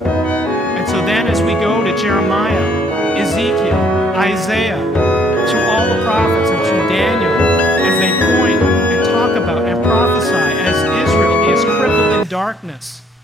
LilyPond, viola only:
\new Staff \with { instrumentName = "Viola" } { \time 3/4 \key b \major \tempo 4 = 147 b4 gis8 ais8 b4 | gis4 ais4 gis8 b8 | ais4 gis4 gis8 cis'8 | b8 b8 ais4. r8 |
b4 cis'8 dis'8 dis'4 | e'8 cis'8 dis'8 e'8 e'4~ | e'4 cis'4 b4 | cis'2~ cis'8 r8 |
b8 b8 dis'4 cis'4 | b4 ais8 gis8 b4 | }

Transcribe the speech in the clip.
And so then, as we go to Jeremiah, Ezekiel, Isaiah, through all the prophets and through Daniel, as they point and talk about and prophesy as Israel is crippled in darkness